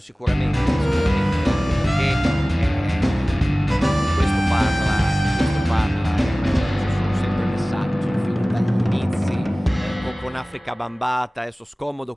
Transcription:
0.27 G1 G2 D3, kick, closed hi-hat
0.53 B1 G2 D3 G4 B4, snare, closed hi-hat
0.66 D2 G2 E3, snare, closed hi-hat
0.82 A#4
0.92 E2 G2 E3, snare, closed hi-hat
1.05 G2 D3 B4, kick, snare, closed hi-hat
1.32 E2 G2 D3, closed hi-hat
1.45 B1 G2 E3 D5, snare, closed hi-hat
1.70 F1 G2 E3, kick, closed hi-hat
1.84 G1 G2 D3 F5, kick, closed hi-hat
2.10 B1 G2 D3, closed hi-hat
2.23 D2 G2 E3, snare, closed hi-hat
2.49 E2 G2 E3, closed hi-hat
2.63 G2 D3, kick, closed hi-hat
2.88 E2 G2 D3, closed hi-hat
3.02 B1 G2 E3, snare, closed hi-hat
3.28 F1 G2 E3, kick, closed hi-hat
3.41 G1 G2 D3, kick, closed hi-hat
3.67 B1 G2 D3 B4, snare, closed hi-hat
3.81 D2 G2 E3 G4 B4 D5, snare, closed hi-hat
4.07 E2 G2 E3, snare, closed hi-hat
4.20 G2 D3 G5, kick, snare, closed hi-hat
4.46 E2 G2 D3, closed hi-hat
4.59 B1 G2 E3, snare, closed hi-hat
4.86 F1 G2 E3, kick, closed hi-hat
4.98 G1 G2 D3, kick, snare, closed hi-hat
5.24 B1 G2 D3, closed hi-hat
5.38 D2 G2 E3, snare, closed hi-hat
5.64 E2 G2 E3, snare, closed hi-hat
5.78 G2 D3, kick, snare, closed hi-hat
6.04 E2 G2 D3, closed hi-hat
6.17 B1 G2 E3, snare, closed hi-hat
6.43 F1 G2 E3, snare
6.54 G1 G2 F3, kick, snare, crash
6.58 B3 D4
6.83 high tom
6.89 high tom
6.95 high tom
7.04 high tom
7.15 high tom
7.25 high tom
7.31 high tom
7.38 high tom
7.49 mid tom
7.60 mid tom
7.67 mid tom
7.73 mid tom
7.81 mid tom
7.93 mid tom
8.03 mid tom
8.09 mid tom
8.14 mid tom
8.25 mid tom
8.36 mid tom
8.44 mid tom
8.50 mid tom
8.57 mid tom
8.68 mid tom
8.80 mid tom
8.86 floor tom
8.92 floor tom
9.02 floor tom
9.13 floor tom
9.22 floor tom
9.28 floor tom
9.34 floor tom
9.45 floor tom
9.66 kick, crash

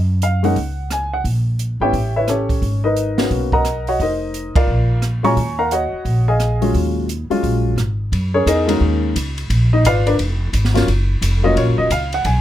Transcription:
Already playing: F#2
0.22 F5, closed hi-hat
0.43 G#3 A#3 C#4 D#4 F#5, open hi-hat
0.56 C#2, kick, open hi-hat
0.91 G#5, cross-stick, closed hi-hat
1.14 F#5
1.24 A#1, kick, open hi-hat
1.59 closed hi-hat
1.80 G#1 G3 B3 C#4 E4 G4 C#5 E5 G5
1.93 A1, kick, open hi-hat
2.16 E4 B4 C#5 E5
2.24 C5, cross-stick, closed hi-hat
2.29 C#4 G4 A4 C#5
2.49 kick, open hi-hat
2.62 G#1, kick, open hi-hat
2.84 D#4 A#4 B4 D#5
2.97 closed hi-hat
3.18 A#3 B3 C#4 F#4, snare, open hi-hat
3.30 B1, kick, open hi-hat
3.52 A#4 D#5 F#5 A#5, kick
3.65 cross-stick, closed hi-hat
3.87 F#4 C#5 D#5 F#5, open hi-hat
4.00 F1 D#4 A#4 C5 D#5, kick, open hi-hat
4.34 closed hi-hat
4.56 F4 A#4 D5 F5, muted upright bass stroke, kick, ride
4.67 A#1
5.02 cross-stick, closed hi-hat
5.23 A#2 F#3 G#3 C#4 F4 C#5 G#5 A#5 C#6, open hi-hat
5.37 D#2, kick, open hi-hat
5.59 A#4 F5 F#5 A#5
5.71 F#4 C#5 D#5 F#5, closed hi-hat
5.93 muted upright bass stroke
6.05 A#1, kick, open hi-hat
6.28 G#4 D#5 F5 G#5
6.40 cross-stick, closed hi-hat
6.61 F#3 G#3 C#4 F4, open hi-hat
6.74 D#2, kick, open hi-hat
7.09 closed hi-hat
7.30 F#3 G#3 C#4 F4, muted upright bass stroke, open hi-hat
7.43 A#1, kick, open hi-hat
7.76 G#1, cross-stick, closed hi-hat
8.12 F#2, kick, ride
8.34 C#4 G#4 A#4 C#5
8.46 E2 D#4 G#4 A#4 D#5, kick, hi-hat pedal, ride
8.64 G#3 A#3 C#4 D#4 A4
8.69 F#4 A#4, ride
8.81 D#2, kick
9.15 C#2, kick, hi-hat pedal, ride
9.38 ride
9.50 A#1, kick, ride
9.73 D#4 D#5
9.84 G#1 F4 B4 D5 F5, kick, hi-hat pedal, ride
10.06 D4 A#4 B4 D5, ride
10.19 F1, kick, ride
10.53 G#1, kick, hi-hat pedal, ride
10.65 snare
10.74 F#3 A#3 C#4 F4, snare, ride
10.87 F#1, kick, ride
11.21 F1, kick, hi-hat pedal, ride
11.43 F#3 A#3 C#4 F4 D#5
11.56 A#1 C#5, kick, ride
11.67 F#1
11.78 D#1 D#5
11.90 C#2 F5, kick, hi-hat pedal, ride
12.12 F#5, ride
12.25 B1 G#5, kick, ride

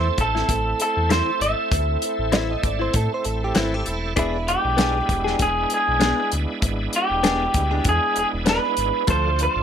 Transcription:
Already playing: E2 A3 C4 E4 A4 C5
0.18 A1 A4, kick, closed hi-hat
0.35 C4 E4, snare
0.49 A1, kick, closed hi-hat
0.80 A4, closed hi-hat
0.97 E2
1.09 E3 C4 E4 C5, snare, closed hi-hat
1.40 G#1 E5, closed hi-hat
1.71 D2, kick, closed hi-hat
2.02 closed hi-hat
2.19 A1
2.32 E3 C4 E4 E5, snare, closed hi-hat
2.51 D#5
2.63 G#1 D5, kick, closed hi-hat
2.79 C4 E4 C5
2.94 A2 A4, kick, closed hi-hat
3.14 C5
3.24 A1 A4, closed hi-hat
3.44 G4
3.55 G#1 E3 C4 E4, snare, closed hi-hat
3.74 G4
3.86 E1 E4, closed hi-hat
4.16 E1 G#3 B3 D4 E4 G#4, kick, closed hi-hat
4.48 G4, closed hi-hat
4.64 B1
4.77 B3 D4 G#4, snare, closed hi-hat
5.09 E1, kick, closed hi-hat
5.24 D4 G#4, snare
5.39 E1 G#4, kick, closed hi-hat
5.70 closed hi-hat
5.74 G#4
5.88 B1
6.00 B3 D4 G#4, snare, closed hi-hat
6.32 D2, closed hi-hat
6.62 G#1, kick, closed hi-hat
6.93 G4, closed hi-hat
7.10 E1
7.23 B3 D4 G#4, snare, closed hi-hat
7.54 D2, kick, closed hi-hat
7.71 D4 G#4
7.84 E2, kick, closed hi-hat
7.89 G#4
8.16 E1 G#4, closed hi-hat
8.33 E1
8.46 B3 D4 G#4 B4, snare, closed hi-hat
8.77 G#1, closed hi-hat
9.07 D2 F3 A3 D4 F4 A4 C5, kick, closed hi-hat
9.39 closed hi-hat
9.43 C5
9.56 A1

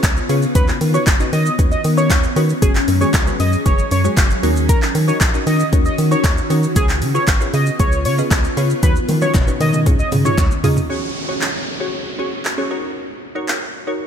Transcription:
Already playing: C#3 B3 C#4 F4 G#4 B4 C#5
0.03 C#2, kick, clap, closed hi-hat, shaker
0.17 shaker
0.29 C#3 C#4 F4 G#4 B4 C#5, open hi-hat, shaker
0.42 shaker
0.55 D#2 D#3 C#4 D#4 F#4 B4 C#5, kick, closed hi-hat, shaker
0.68 clap, shaker
0.81 D#3, open hi-hat, shaker
0.94 C#4 D#4 F#4 B4 C#5, shaker
1.07 F#1, kick, clap, closed hi-hat, shaker
1.20 C#4 D#4 F#4 B4 D#5, shaker
1.33 D#3 D#5, open hi-hat, shaker
1.46 shaker
1.58 D#2 C#4 D#4 F#4 B4 C#5, kick, closed hi-hat, shaker
1.72 D#5, shaker
1.84 D#3, open hi-hat, shaker
1.97 C#4 D#4 F#4 B4 C#5, shaker
2.10 D#2, kick, clap, closed hi-hat, shaker
2.23 shaker
2.36 D#3 C#4 D#4 F#4 B4 C#5, open hi-hat, shaker
2.49 shaker
2.62 F#1 F#3 G#3 C#4 F#4 G#4 C#5, kick, closed hi-hat, shaker
2.75 clap, shaker
2.88 F#2, open hi-hat, shaker
3.01 G#3 C#4 F#4 G#4 C#5, shaker
3.14 C#2, kick, clap, closed hi-hat, shaker
3.27 G#3 C#4 F#4 G#4 B4, shaker
3.40 F#2 D#5, open hi-hat, shaker
3.53 shaker
3.66 F#1 G#3 C#4 F#4 G#4 B4 C#5, kick, closed hi-hat, shaker
3.78 shaker
3.91 F#2 C#5, open hi-hat, shaker
4.04 G#3 C#4 F#4 G#4 C#5, shaker
4.17 F#1, kick, clap, closed hi-hat, shaker
4.30 shaker
4.43 D#2 D#3 C#4 D#4 F#4 A#4 C#5, open hi-hat, shaker
4.56 shaker
4.69 A#4, kick, closed hi-hat, shaker
4.82 clap, shaker
4.95 D#3, open hi-hat, shaker
5.08 C#4 D#4 F#4 A#4 C#5 D#5, shaker
5.21 A#1, kick, clap, closed hi-hat, shaker
5.34 C#4 D#4 F#4 A#4 D#5, shaker
5.47 D#3 D#5, open hi-hat, shaker
5.60 shaker
5.72 D#2 C#4 D#4 F#4 A#4 C#5, kick, closed hi-hat, shaker
5.85 D#5, shaker
5.98 D#3, open hi-hat, shaker
6.11 C#4 D#4 F#4 A#4 C#5, shaker
6.24 D#2, kick, clap, closed hi-hat, shaker
6.37 shaker
6.50 D#3 C#4 D#4 F#4 A#4 C#5, open hi-hat, shaker
6.63 shaker
6.76 C#2 C#3 B3 C#4 F4 G#4 B4 C#5, kick, closed hi-hat, shaker
6.89 clap, shaker
7.02 C#3, open hi-hat, shaker
7.14 C#4 F4 G#4 B4 C#5, shaker
7.27 G#1, kick, clap, closed hi-hat, shaker
7.41 C#4 F4 G#4 B4 C#5, shaker
7.54 C#3 D#5, open hi-hat, shaker
7.66 shaker
7.79 C#2 C#4 F4 G#4 B4 C#5, kick, closed hi-hat, shaker
7.92 shaker
8.05 C#3 C#5, open hi-hat, shaker
8.18 C#4 F4 G#4 B4 D#5, shaker
8.31 C#2, kick, clap, closed hi-hat, shaker
8.44 shaker
8.57 C#3 C#4 F4 G#4 B4 C#5, open hi-hat, shaker
8.70 shaker
8.83 D#2 D#3 C#4 D#4 F#4 B4 C#5, kick, closed hi-hat, high tom, shaker
8.96 shaker
9.09 D#3, open hi-hat, high tom, shaker
9.22 C#4 D#4 F#4 B4 C#5, high tom, shaker
9.34 F#1, kick, clap, closed hi-hat, mid tom, shaker
9.47 C#4 D#4 F#4 B4 C#5, shaker
9.61 D#3 D#5, open hi-hat, mid tom, shaker
9.73 mid tom, shaker
9.86 C#2 C#4 D#4 F4 G#4 C#5, kick, closed hi-hat, mid tom, shaker
9.99 D#5, shaker
10.12 C#3, mid tom, open hi-hat, shaker
10.25 C#4 D#4 F4 G#4 C#5, mid tom, shaker
10.38 C#2, kick, clap, closed hi-hat, floor tom, shaker
10.51 shaker
10.64 C#3 C#4 D#4 F4 G#4 D#5, floor tom, open hi-hat, shaker
10.77 floor tom, shaker
10.90 C#4 F#4 G#4 C#5, downlifter
11.28 C#4 F#4 G#4 C#5
11.41 clap
11.80 C#4 F#4 G#4 C#5
12.19 C#4 F#4 G#4 C#5
12.45 clap
12.58 C#4 F#4 G#4 C#5
12.71 D#4 F#4 A#4 C#5
13.35 D#4 F#4 A#4 C#5
13.48 clap
13.87 D#4 F#4 A#4 C#5

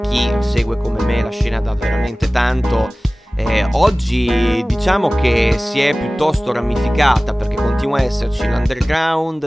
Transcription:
Already playing: G#3
0.03 G#1
0.16 B1 G#3 B3 D#4 G#4 B4, closed hi-hat
0.43 closed hi-hat
0.57 G#1 G#3, kick, cross-stick, closed hi-hat
0.85 closed hi-hat
0.98 B1 G#3 B3 D#4 G#4 B4, cross-stick, closed hi-hat
1.41 G#1, kick, closed hi-hat
1.81 A#1 G#3 B3 D#4 G#4 B4, closed hi-hat
2.07 muted clean electric guitar stroke, closed hi-hat
2.22 B1, kick, cross-stick, closed hi-hat
2.50 closed hi-hat
2.63 G#3 B3 D#4 G#4 B4, closed hi-hat
2.90 closed hi-hat
3.05 kick, closed hi-hat
3.32 G#1
3.45 A#1 G#3 B3 D#4 G#4 B4, closed hi-hat
3.73 closed hi-hat
3.86 B1, kick, cross-stick, closed hi-hat
4.14 closed hi-hat
4.27 A#1 G#3 B3 D#4 G#4 B4, closed hi-hat
4.70 G#1 G#3, kick, closed hi-hat
5.09 C#2 G#3 B3 D#4 G#4 B4, closed hi-hat
5.37 B1, muted clean electric guitar stroke, closed hi-hat
5.51 kick, cross-stick, closed hi-hat
5.79 closed hi-hat
5.91 F#3 G#3 B3 D#4 G#4 B4, closed hi-hat
6.19 G#4 B4, closed hi-hat
6.34 G#3, kick, closed hi-hat
6.62 G#1
6.75 B1 G#3 B3 D#4 G#4 B4, closed hi-hat
7.01 closed hi-hat
7.16 G#1 G#3, kick, cross-stick, closed hi-hat
7.43 closed hi-hat
7.57 B1 G#3 B3 D#4 G#4 B4, closed hi-hat
7.99 G#1, kick, closed hi-hat
8.39 A#1 G#3 B3 D#4 G#4 B4, closed hi-hat
8.65 muted clean electric guitar stroke, kick, closed hi-hat
8.81 B1, kick, cross-stick, closed hi-hat

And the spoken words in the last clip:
chi segue come me la scena da veramente tanto eh, oggi diciamo che si è piuttosto ramificata perché continua a esserci l'underground